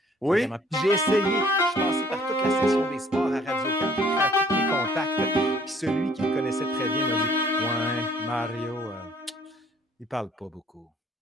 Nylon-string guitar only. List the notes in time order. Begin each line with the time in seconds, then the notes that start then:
1.07 C4 D#4 G4
1.24 C4 D#4 G4
1.76 C4 D#4 G4
2.44 C4 F4 G#4
2.62 C4 F4 G#4
3.12 C4 F4 G#4
3.81 A#3 D#4 G4
3.97 A#3 D#4 G4
4.50 A#3 D#4 G4
5.17 C4 D#4 G4
5.35 C4 D#4 G4
5.86 C4 D#4 G4
6.19 C4 D#4 G4